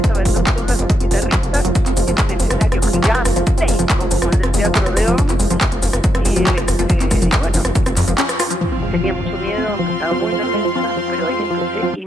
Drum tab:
HH |xxoxxxoxxxoxxxox|xxoxxxoxxxoxxxox|xxoxxxoxxxoxxxox|xxoxxxoxxxoxxxox|
SH |----------------|xxxxx-xxx-xxx-xx|xxxxx-xxx-xxx-xx|xxxxx-xxx-xxx-xx|
CP |----x-------x---|-x--x-------x---|----x-------x---|-x--x-------x---|
SD |----------------|-------r-r---rr-|-------r-r---rr-|-------r-r---rr-|
BD |o-o-o---o---o---|o---o---o---o---|o---o---o---o---|o---o---o---o---|

HH |xxoxxxoxxxoxxxox|----------------|----------------|
SH |xxxxxxxxxxxxxxxx|----------------|----------------|
CP |-x--x-----x-x---|----------------|----------------|
SD |--r----r-r---rr-|----------------|----------------|
BD |o-o-o---o-------|----------------|----------------|